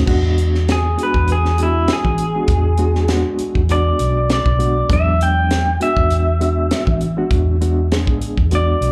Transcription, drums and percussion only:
0.07 kick loud
0.07 crash medium
0.38 closed hi-hat medium
0.55 snare soft
0.68 snare loud
0.68 closed hi-hat medium
0.98 closed hi-hat medium
1.14 kick medium
1.27 closed hi-hat medium
1.45 snare soft
1.58 closed hi-hat medium
1.88 snare loud
1.88 closed hi-hat medium
2.05 kick medium
2.18 closed hi-hat medium
2.48 kick loud
2.48 closed hi-hat medium
2.77 closed hi-hat medium
2.95 snare soft
3.08 snare loud
3.08 closed hi-hat medium
3.38 closed hi-hat medium
3.55 kick medium
3.69 closed hi-hat medium
3.99 closed hi-hat medium
4.29 snare loud
4.29 closed hi-hat medium
4.46 kick medium
4.60 closed hi-hat medium
4.90 kick loud
4.90 closed hi-hat medium
5.21 closed hi-hat medium
5.50 snare loud
5.50 closed hi-hat medium
5.81 closed hi-hat medium
5.97 kick medium
6.10 closed hi-hat medium
6.41 closed hi-hat medium
6.71 snare loud
6.71 closed hi-hat medium
6.87 kick medium
7.00 closed hi-hat medium
7.31 kick loud
7.31 closed hi-hat medium
7.61 closed hi-hat medium
7.91 snare loud
7.91 closed hi-hat medium
8.07 kick medium
8.21 closed hi-hat medium
8.38 kick medium
8.51 closed hi-hat medium
8.82 closed hi-hat medium

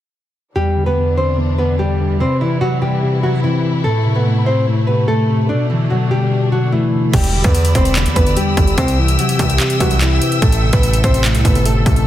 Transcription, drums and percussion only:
7.13 kick loud
7.13 closed hi-hat medium
7.13 crash loud
7.24 closed hi-hat medium
7.44 kick loud
7.44 closed hi-hat medium
7.55 closed hi-hat medium
7.65 closed hi-hat medium
7.75 kick medium
7.75 closed hi-hat medium
7.85 closed hi-hat medium
7.95 clap loud
7.95 closed hi-hat medium
8.06 closed hi-hat medium
8.16 kick medium
8.16 closed hi-hat medium
8.27 closed hi-hat medium
8.37 closed hi-hat medium
8.57 kick loud
8.57 closed hi-hat medium
8.67 closed hi-hat soft
8.78 kick loud
8.78 closed hi-hat medium
8.88 closed hi-hat medium
9.08 closed hi-hat medium
9.19 closed hi-hat medium
9.29 closed hi-hat medium
9.39 kick medium
9.39 closed hi-hat medium
9.50 closed hi-hat medium
9.60 clap loud
9.60 closed hi-hat medium
9.70 closed hi-hat medium
9.80 kick medium
9.80 closed hi-hat medium
9.91 closed hi-hat medium
10.01 clap loud
10.01 closed hi-hat medium
10.22 closed hi-hat medium
10.32 closed hi-hat soft
10.42 kick loud
10.42 closed hi-hat medium
10.52 closed hi-hat medium
10.73 kick loud
10.73 closed hi-hat medium
10.83 closed hi-hat medium
10.94 closed hi-hat medium
11.04 kick medium
11.04 closed hi-hat medium
11.14 closed hi-hat medium
11.24 clap loud
11.24 closed hi-hat medium
11.35 closed hi-hat medium
11.45 kick medium
11.45 closed hi-hat medium
11.55 closed hi-hat medium
11.66 closed hi-hat medium
11.86 kick loud
11.86 closed hi-hat medium
11.96 closed hi-hat soft

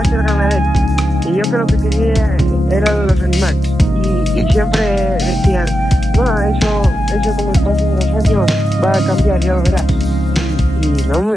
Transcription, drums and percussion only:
0.05 kick loud
0.05 closed hi-hat medium
0.28 cross-stick medium
0.28 closed hi-hat soft
0.51 closed hi-hat medium
0.75 kick loud
0.75 closed hi-hat medium
0.98 cross-stick loud
0.98 closed hi-hat medium
1.22 closed hi-hat soft
1.44 closed hi-hat medium
1.69 kick medium
1.69 closed hi-hat soft
1.92 closed hi-hat medium
2.15 kick loud
2.15 closed hi-hat medium
2.39 kick loud
2.39 closed hi-hat soft
2.86 cross-stick loud
2.86 closed hi-hat medium
3.09 kick medium
3.09 closed hi-hat soft
3.33 closed hi-hat medium
3.33 open hi-hat medium
3.49 closed hi-hat medium
3.64 closed hi-hat soft
3.80 kick loud
3.80 closed hi-hat medium
4.04 closed hi-hat soft
4.26 closed hi-hat medium
4.50 kick loud
4.50 closed hi-hat medium
4.73 snare loud
4.73 closed hi-hat medium
4.97 closed hi-hat soft
5.20 open hi-hat medium
5.44 kick medium
5.44 closed hi-hat soft
5.67 closed hi-hat medium
5.91 kick medium
5.91 closed hi-hat medium
6.03 closed hi-hat medium
6.14 kick loud
6.14 closed hi-hat soft
6.26 closed hi-hat soft
6.61 snare loud
6.61 closed hi-hat medium
6.84 kick medium
6.84 closed hi-hat soft
7.08 closed hi-hat medium
7.23 closed hi-hat medium
7.39 closed hi-hat soft
7.54 kick loud
7.54 closed hi-hat medium
7.78 closed hi-hat soft
8.01 closed hi-hat medium
8.25 kick medium
8.25 closed hi-hat medium
8.48 snare loud
8.48 closed hi-hat medium
8.72 closed hi-hat soft
8.94 open hi-hat medium
9.18 kick medium
9.18 closed hi-hat soft
9.42 closed hi-hat medium
9.65 kick loud
9.65 closed hi-hat medium
9.77 closed hi-hat medium
9.89 kick loud
9.89 closed hi-hat soft
10.01 closed hi-hat soft
10.36 snare loud
10.36 closed hi-hat medium
10.59 kick medium
10.59 closed hi-hat soft
10.83 closed hi-hat medium
10.98 closed hi-hat medium
11.14 closed hi-hat soft

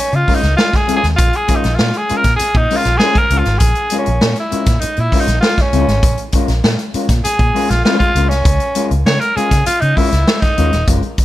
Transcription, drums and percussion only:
0.12 closed hi-hat soft
0.28 kick medium
0.28 open hi-hat medium
0.43 snare soft
0.43 closed hi-hat medium
0.58 snare loud
0.74 kick loud
0.74 snare soft
0.74 closed hi-hat soft
0.88 closed hi-hat medium
1.04 snare soft
1.04 closed hi-hat soft
1.18 kick loud
1.18 closed hi-hat loud
1.33 closed hi-hat soft
1.48 kick medium
1.48 closed hi-hat medium
1.64 snare soft
1.64 closed hi-hat soft
1.79 snare loud
1.94 closed hi-hat soft
2.09 closed hi-hat medium
2.24 kick loud
2.24 snare soft
2.24 closed hi-hat medium
2.39 closed hi-hat loud
2.54 kick loud
2.54 closed hi-hat soft
2.70 open hi-hat medium
2.85 snare soft
2.85 closed hi-hat medium
3.00 snare loud
3.15 kick loud
3.15 closed hi-hat soft
3.30 closed hi-hat medium
3.45 snare soft
3.45 closed hi-hat soft
3.60 kick loud
3.60 closed hi-hat loud
3.75 closed hi-hat soft
3.90 closed hi-hat medium
4.06 closed hi-hat soft
4.21 snare loud
4.36 closed hi-hat soft
4.52 closed hi-hat medium
4.66 kick loud
4.66 snare soft
4.66 closed hi-hat medium
4.81 closed hi-hat loud
4.96 closed hi-hat soft
5.12 kick medium
5.12 open hi-hat medium
5.28 snare soft
5.28 closed hi-hat medium
5.42 snare loud
5.58 kick medium
5.58 snare soft
5.58 closed hi-hat soft
5.73 closed hi-hat medium
5.88 snare soft
5.88 closed hi-hat soft
6.03 kick loud
6.03 closed hi-hat loud
6.17 closed hi-hat soft
6.32 kick medium
6.32 closed hi-hat medium
6.48 snare soft
6.48 closed hi-hat soft
6.64 snare loud
6.79 closed hi-hat soft
6.94 closed hi-hat medium
7.09 kick loud
7.09 snare soft
7.09 closed hi-hat medium
7.25 closed hi-hat medium
7.39 kick loud
7.39 closed hi-hat soft
7.56 open hi-hat medium
7.70 snare soft
7.70 closed hi-hat medium
7.85 snare loud
8.00 kick medium
8.00 closed hi-hat soft
8.16 closed hi-hat medium
8.31 snare soft
8.31 closed hi-hat soft
8.45 kick loud
8.45 closed hi-hat loud
8.60 closed hi-hat soft
8.75 closed hi-hat medium
8.91 closed hi-hat soft
9.06 snare loud
9.21 closed hi-hat soft
9.37 closed hi-hat medium
9.51 kick medium
9.51 snare soft
9.51 closed hi-hat medium
9.66 closed hi-hat loud
9.82 closed hi-hat soft
9.97 kick medium
9.97 open hi-hat medium
10.12 snare soft
10.12 closed hi-hat medium
10.27 snare loud
10.42 kick loud
10.42 snare soft
10.42 closed hi-hat soft
10.58 closed hi-hat medium
10.72 snare soft
10.72 closed hi-hat soft
10.87 kick loud
10.87 closed hi-hat loud
11.03 closed hi-hat soft
11.18 kick medium
11.18 closed hi-hat medium

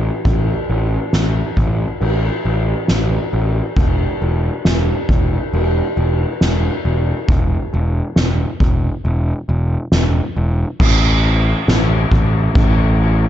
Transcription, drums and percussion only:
0.25 kick medium
0.25 ride medium
0.68 ride medium
1.13 snare medium
1.13 ride medium
1.56 kick medium
1.56 ride medium
2.00 ride medium
2.45 ride medium
2.88 snare medium
2.88 ride medium
3.32 ride medium
3.76 kick loud
3.76 ride medium
4.21 ride medium
4.65 snare loud
4.65 ride medium
5.09 kick medium
5.09 ride medium
5.53 ride medium
5.97 ride medium
6.41 snare loud
6.41 ride medium
6.85 ride medium
7.29 kick loud
8.16 snare loud
8.60 kick medium
9.92 snare loud
10.80 kick loud
10.80 crash loud
10.80 crash medium
11.24 crash medium
11.68 snare loud
11.68 crash medium
12.12 kick medium
12.12 crash medium
12.55 kick loud
12.55 crash medium
13.00 crash medium

